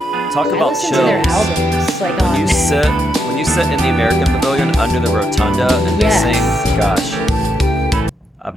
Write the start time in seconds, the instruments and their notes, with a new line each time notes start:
Already playing: fm electric piano D4 F4 G#4 B4
0.00 flute B5
0.13 clean electric guitar F3 B3 D4 G#4
0.29 muted clean electric guitar stroke
0.44 fm electric piano D4 F4 G#4 B4, muted clean electric guitar stroke
0.61 flute A5, muted clean electric guitar stroke
0.77 muted clean electric guitar stroke
0.92 fm electric piano D3 E4 F#4 A4 C5, clean electric guitar F#3 C4 E4 A4, flute A5
1.09 muted clean electric guitar stroke
1.24 fingered electric bass E2, string section D3 G3 E4, clean electric guitar E3 B3 D4 G4, flute G5, kick, crash
1.40 snare, closed hi-hat
1.56 fingered electric bass E2, fm electric piano D4 E4 G4 B4, muted clean electric guitar stroke, closed hi-hat
1.72 clean electric guitar E3 B3 D4 G4, closed hi-hat
1.88 snare, closed hi-hat, tambourine
2.04 clean electric guitar E3 B3 D4 G4
2.20 fingered electric bass G2, flute A5, muted clean electric guitar stroke, kick, open hi-hat
2.36 muted clean electric guitar stroke, closed hi-hat
2.51 fingered electric bass E2, fm electric piano D4 E4 G4 B4, flute G5, muted clean electric guitar stroke, kick, closed hi-hat
2.67 muted clean electric guitar stroke, closed hi-hat
2.83 fingered electric bass D2, clean electric guitar E3 B3 D4 A4, flute B5, kick, closed hi-hat
2.99 muted clean electric guitar stroke, closed hi-hat
3.14 fm electric piano D4 F#4 G4 B4, flute A5, snare, closed hi-hat, tambourine
3.31 muted clean electric guitar stroke, closed hi-hat
3.46 fingered electric bass D#2, clean electric guitar E3 B3 D4 A4, flute A5, open hi-hat
3.63 muted clean electric guitar stroke, closed hi-hat
3.78 fingered electric bass E2, clean electric guitar E3 B3 D4 G4, flute G5, closed hi-hat
4.10 fingered electric bass E2, fm electric piano D4 F#4 G4 B4, muted clean electric guitar stroke, closed hi-hat
4.26 clean electric guitar E3 B3 D4 G4, kick, closed hi-hat
4.40 flute A5, muted fingered electric bass stroke, snare, closed hi-hat, tambourine
4.48 flute G5
4.57 fingered electric bass E3, clean electric guitar E3 B3 D4 G4, flute F#5, closed hi-hat
4.66 flute G5
4.73 flute A5, kick, open hi-hat
4.90 fingered electric bass E2, muted clean electric guitar stroke, closed hi-hat
5.00 flute A5
5.05 fm electric piano D4 E4 G4 B4, flute G5, muted clean electric guitar stroke, closed hi-hat
5.22 muted clean electric guitar stroke, closed hi-hat
5.37 fingered electric bass G2, clean electric guitar E3 B3 D4 A4, flute B5, kick, closed hi-hat
5.54 muted clean electric guitar stroke, closed hi-hat
5.69 fingered electric bass E2, fm electric piano D4 F#4 G4 B4, flute A5, snare, closed hi-hat, tambourine
5.85 muted clean electric guitar stroke, snare
6.00 fingered electric bass A1, string section C#3 A3 G4, clean electric guitar E3 A3 C#4 A4, fm electric piano C#4 E4 G4 B4, flute A5, kick, open hi-hat
6.17 muted clean electric guitar stroke, closed hi-hat
6.32 clean electric guitar E3 A3 C#4 G4, flute G5, closed hi-hat
6.64 fingered electric bass A1, fm electric piano C#4 E4 G4 A#4, muted clean electric guitar stroke, snare, closed hi-hat
6.72 fm electric piano B4
6.81 clean electric guitar E3 A3 C#4 G4, closed hi-hat
6.96 muted clean electric guitar stroke, snare, closed hi-hat, tambourine
7.12 clean electric guitar E3 A3 C#4 G4
7.28 fingered electric bass A1, flute A5, muted clean electric guitar stroke, kick, open hi-hat
7.44 muted clean electric guitar stroke, closed hi-hat
7.54 flute A5
7.59 fingered electric bass C#2, fm electric piano C#4 E4 G4 B4, flute G5, muted clean electric guitar stroke, kick, closed hi-hat
7.76 muted clean electric guitar stroke
7.92 fingered electric bass A1, clean electric guitar E3 A3 C#4 A4, flute B5, kick, closed hi-hat